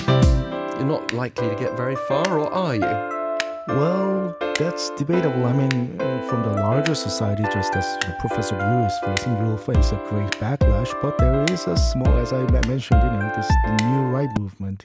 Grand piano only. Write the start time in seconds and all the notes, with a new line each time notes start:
0.08 G3 C4 E4 G4 D5
0.51 D4 E4 G4 C5
1.38 D4 E4 G4 C5
2.10 D4 E4 G4 C5
2.82 D4 F4 A4 C5
3.69 D4 F4 A4 C5
4.41 D4 F4 A4 C5
5.13 C4 E4 A4 B4
5.99 C4 E4 A4 B4
6.71 C4 E4 A4 B4
7.43 D4 F4 G4 B4
8.30 D4 F4 G4 B4
9.02 D4 F4 G4 B4
9.74 D4 E4 G4 C5
10.61 D4 E4 G4 C5
11.33 D4 E4 G4 C5
12.05 D4 F4 A4 C5
12.92 D4 F4 A4 C5
13.64 D4 F4 A4 C5